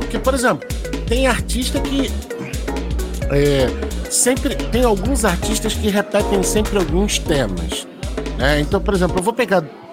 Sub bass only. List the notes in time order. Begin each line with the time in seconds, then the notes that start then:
Already playing: D#1
0.24 B1
0.85 G#1
1.39 A#1
1.62 A#1
1.76 F1
2.08 C#2
2.68 A#1
3.22 F#1
3.45 F#1
3.59 C#2
3.91 A#1
4.51 F#1
5.05 B1
5.28 B1
5.43 F#1
5.74 D#2
6.34 D#1
6.89 G#1
7.11 G#1
7.26 D#1
7.57 B1
8.17 G#1
8.72 A#1
8.95 A#1
9.09 F1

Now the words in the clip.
Porque, por exemplo, tem artista que. é, sempre. Tem alguns artistas que repetem sempre alguns temas. Né? Então, por exemplo, eu vou pegar